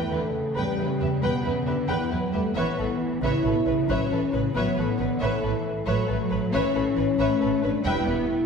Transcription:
Already playing: cello section E3, french horn section A3, violin section B4
0.11 double bass section E2, cello section D3, violin section E4 B4, viola section B4
0.34 cello section C#3
0.55 double bass section E2, french horn section G3, viola section B4, violin section B4 G5
0.78 double bass section E2, violin section E4 B4, viola section B4
1.00 double bass section E2, violin section G4 E5, viola section B4
1.22 double bass section E2, cello section B2, french horn section B3, viola section B4, violin section B4 G5
1.44 double bass section E2, cello section C#3, violin section E4 B4, viola section B4
1.66 double bass section E2, cello section D3, violin section G4 E5, viola section B4
1.88 double bass section E2, cello section E3, violin section B4 G5, viola section B4
2.10 double bass section E2, cello section F#3, violin section E4 B4, viola section B4
2.33 double bass section E2, cello section G3, french horn section A3, violin section G4 E5, viola section B4
2.54 double bass section A1, cello section E3, french horn section B3, viola section B4, violin section C#5 E5
2.78 double bass section A1, violin section A4 B4, viola section B4
3.21 double bass section A1, cello section C#3, french horn section E4, viola section B4, violin section C#5 E5
3.44 double bass section A1, cello section B2, violin section A4 B4, viola section B4
3.66 double bass section A1, cello section C#3, viola section B4, violin section B4 C#5
3.88 double bass section A1, cello section F#3, french horn section C#4, viola section B4, violin section C#5 E5
4.10 double bass section A1, cello section E3, violin section A4 B4, viola section B4
4.32 double bass section A1, cello section C#3, viola section B4, violin section B4 C#5
4.53 double bass section A1, cello section F#3, french horn section B3, viola section B4, violin section C#5 E5
4.76 double bass section A1, cello section E3, violin section A4 B4, viola section B4
4.98 double bass section A1, cello section D3, violin section B4 C#5, viola section B4
5.20 double bass section A1, cello section E3, french horn section A3, viola section B4, violin section C#5 E5
5.42 double bass section A1, violin section A4 B4, viola section B4
5.85 double bass section A1, cello section F#3, french horn section A3, viola section B4, violin section C#5 E5
6.07 double bass section A1, violin section A4 B4, viola section B4
6.30 double bass section A1, violin section B4 C#5, viola section B4
6.52 double bass section A1, cello section E3, french horn section C#4, viola section B4, violin section C#5 E5
6.75 double bass section A1, violin section A4 B4, viola section B4
6.96 double bass section A1, viola section B4, violin section B4 C#5
7.19 double bass section A1, cello section A3, viola section B4, violin section C#5 E5
7.40 double bass section A1, violin section A4 B4, viola section B4
7.62 double bass section A1, french horn section D4, viola section B4, violin section B4 C#5
7.84 double bass section E1, cello section G3, french horn section E4, viola section B4, violin section E5 G5
8.06 double bass section E1, cello section B3, violin section G4 B4, viola section B4
8.28 cello section A3

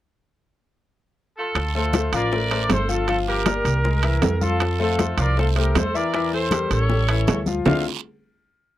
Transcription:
1.37 horn section F4 A4
1.55 upright bass D2, high bongo, high conga, high timbale, long guiro
1.74 grand piano A3 A4 C5, horn section F4 A4, high bongo, high conga
1.93 grand piano A3 A4 C5, high bongo, high conga, high timbale, low timbale, short guiro
2.12 upright bass A1, grand piano F3 F4 F5, horn section A#4 D5, high bongo, high conga, high timbale, short guiro
2.32 grand piano A3 A4 C5, high bongo, high conga, long guiro
2.51 grand piano A3 A4 C5, high bongo, high conga, high timbale
2.69 upright bass G1, horn section A4 C5, high bongo, low bongo, high conga, high timbale, low timbale, short guiro
2.88 grand piano F3 F4 F5, horn section A4, high conga, short guiro
2.92 horn section F4
3.08 grand piano F3 F4 F5, horn section F4 A4, high bongo, high conga, high timbale, long guiro
3.27 horn section G4 A#4, high bongo, high conga
3.46 grand piano A#3 A#4 D5, high bongo, high conga, high timbale, low timbale, short guiro
3.65 upright bass C2, high bongo, high conga, high timbale, short guiro
3.84 grand piano G#3 G#4 A#4, high bongo, high conga, long guiro
4.03 grand piano E3 E4 E5, high bongo, high conga, high timbale
4.22 upright bass F2, high bongo, low bongo, high conga, high timbale, low timbale, short guiro
4.41 grand piano F3 F4 F5, horn section F4 A4, high conga, short guiro
4.60 high bongo, high conga, high timbale, long guiro
4.80 grand piano A3 A4 C5, horn section F4 A4, high bongo, high conga
4.98 grand piano A3 A4 C5, high bongo, high conga, high timbale, low timbale, short guiro
5.17 upright bass C2, grand piano F3 F4 F5, horn section A#4 D5, high bongo, high conga, high timbale, short guiro
5.37 grand piano A3 A4 C5, horn section F4 A4, high bongo, high conga, long guiro
5.56 grand piano A3 A4 C5, horn section G4 A#4, high bongo, high conga, high timbale
5.75 upright bass E2, horn section A4 C5, high bongo, low bongo, high conga, high timbale, low timbale, short guiro
5.94 grand piano E3 E4 E5, horn section A#4 D5, high conga, short guiro
6.14 grand piano E3 E4 E5, high bongo, high conga, high timbale, long guiro
6.32 horn section A4 C5, high bongo, high conga
6.51 grand piano G3 G4 A#4, high bongo, high conga, high timbale, low timbale, short guiro
6.70 upright bass A1, horn section A4 C#5, high bongo, high conga, high timbale, short guiro
6.90 grand piano G3 G4 A4, high bongo, high conga, long guiro
7.09 grand piano E3 E4 E5, high conga, high timbale
7.27 upright bass D2, low bongo, high conga, high timbale, low timbale, short guiro
7.46 grand piano F3 F4 F5, low bongo, high conga, short guiro
7.65 upright bass D2, grand piano D3 A3 C4 D4 E4 F4, horn section F5, low bongo, low conga, low timbale, long guiro

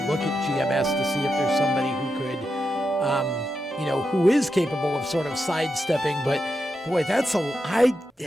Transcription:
Already playing: string section E2 G3 E4 B4, hammered dulcimer B3 D4 G4, violin F#5
0.20 hammered dulcimer G4, violin E5
0.52 hammered dulcimer D4
0.84 string section C4 D4, hammered dulcimer D4, violin G5
1.16 hammered dulcimer G4
1.32 violin F#5
1.48 hammered dulcimer C4, violin D5
1.81 violin C5
2.43 hammered dulcimer G4, violin B4
2.75 hammered dulcimer D4
3.07 hammered dulcimer B3, violin E5
3.55 violin D5
3.71 hammered dulcimer G4, violin C5
4.03 hammered dulcimer B3, violin B4
4.51 violin C5
4.66 hammered dulcimer G4, violin D5
4.98 hammered dulcimer B3
5.14 violin E5
5.30 hammered dulcimer C4, violin F#5
5.79 violin G5
5.94 hammered dulcimer A4, violin A5
6.26 hammered dulcimer C4, violin D5
6.74 violin E5
6.89 hammered dulcimer A4, violin F#5
7.21 hammered dulcimer B3, violin E5
7.54 hammered dulcimer B3

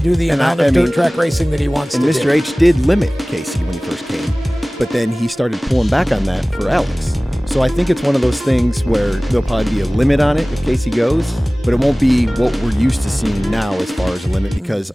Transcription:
Already playing: ambient pad D#4 F#4 A#4 C#5, riser
0.14 kick, closed hi-hat
0.32 snare, closed hi-hat
0.42 snare
0.50 closed hi-hat
0.60 snare
0.68 kick, closed hi-hat
0.78 synth pluck A#4
0.86 closed hi-hat
0.96 snare
1.04 snare, closed hi-hat
1.14 snare
1.22 closed hi-hat
1.32 kick
1.40 kick, closed hi-hat
1.58 kick, closed hi-hat
1.76 snare, closed hi-hat
1.86 closed hi-hat
1.94 synth pluck F4, closed hi-hat
2.04 snare
2.12 closed hi-hat
2.22 snare
2.29 synth pluck D#4, snare, closed hi-hat
2.35 snare, closed hi-hat
2.39 synth pluck D#4, snare, closed hi-hat
2.48 snare, closed hi-hat
2.57 kick
2.66 open hi-hat
2.75 kick
2.84 kick, closed hi-hat
3.01 kick, closed hi-hat
3.19 snare, closed hi-hat
3.29 snare
3.38 closed hi-hat
3.47 snare
3.55 kick, closed hi-hat
3.73 closed hi-hat
3.83 snare
3.91 snare, closed hi-hat
4.01 snare
4.09 snare, closed hi-hat
4.14 snare, closed hi-hat
4.19 snare, closed hi-hat
4.23 snare, closed hi-hat
4.27 kick, closed hi-hat
4.45 kick, closed hi-hat
4.63 snare, closed hi-hat
4.73 closed hi-hat
4.81 closed hi-hat
4.90 snare
5.53 snare
5.63 snare
5.71 ambient pad D#4 F4 G#4 C5, kick, closed hi-hat, crash, sub drop
5.89 kick, closed hi-hat
5.98 detuned saw bass F1
6.07 snare, closed hi-hat
6.17 snare
6.25 closed hi-hat
6.35 snare
6.43 detuned saw bass F1, kick, closed hi-hat
6.52 synth pluck A#4
6.61 closed hi-hat
6.71 snare
6.79 snare, closed hi-hat
6.89 snare
6.97 detuned saw bass D#1, closed hi-hat
7.07 kick
7.15 kick, closed hi-hat
7.33 kick, closed hi-hat
7.42 detuned saw bass F1
7.51 snare, closed hi-hat
7.60 closed hi-hat
7.69 synth pluck F4, closed hi-hat
7.78 synth pluck D#4, snare
7.87 closed hi-hat
7.96 snare
8.05 snare, closed hi-hat
8.14 snare, closed hi-hat
8.22 detuned saw bass C2, snare, closed hi-hat
8.32 snare, closed hi-hat
8.40 synth pluck F4, open hi-hat
8.50 synth pluck F4, kick
8.59 kick, closed hi-hat
8.76 kick, closed hi-hat
8.86 detuned saw bass F1
8.94 snare, closed hi-hat
9.04 snare
9.12 closed hi-hat
9.22 snare
9.30 detuned saw bass F1, kick, closed hi-hat
9.48 closed hi-hat
9.58 snare
9.67 snare, closed hi-hat
9.76 snare
9.84 detuned saw bass D#1, closed hi-hat
9.94 kick
10.02 kick, closed hi-hat
10.20 kick, closed hi-hat
10.29 detuned saw bass F1
10.38 snare, closed hi-hat
10.48 snare
10.56 closed hi-hat
10.66 snare
10.74 kick, closed hi-hat
10.92 snare, closed hi-hat
11.02 snare
11.10 detuned saw bass A#1, closed hi-hat
11.20 snare
11.28 open hi-hat
11.38 detuned saw bass C2, kick
11.46 ambient pad C#4 F#4 A#4, kick, closed hi-hat
11.64 kick, closed hi-hat
11.73 detuned saw bass D#1
11.82 snare, closed hi-hat
11.92 snare
12.00 closed hi-hat
12.09 snare
12.18 detuned saw bass D#1, kick, closed hi-hat
12.27 synth pluck A#4
12.36 closed hi-hat
12.45 snare
12.54 snare, closed hi-hat
12.64 snare
12.71 detuned saw bass C#2, closed hi-hat
12.81 kick
12.90 kick, closed hi-hat
13.08 kick, closed hi-hat
13.17 detuned saw bass D#1
13.25 snare, closed hi-hat
13.35 closed hi-hat
13.44 synth pluck F4, closed hi-hat
13.53 snare
13.62 closed hi-hat
13.71 snare
13.80 synth pluck D#4, snare, closed hi-hat
13.89 synth pluck D#4, snare, closed hi-hat
13.97 detuned saw bass A#1, snare, closed hi-hat
14.07 snare, closed hi-hat
14.16 open hi-hat
14.25 kick
14.33 kick, closed hi-hat
14.51 kick, closed hi-hat

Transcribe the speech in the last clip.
do the And I- amount of I dirt mean- track racing that he wants And Mr. do. H did limit Kasey when he first came, but then he started pulling back on that for Alex. So I think it's one of those things where there'll probably be a limit on it if Casey goes, but it won't be what we're used to seeing now as far as a limit because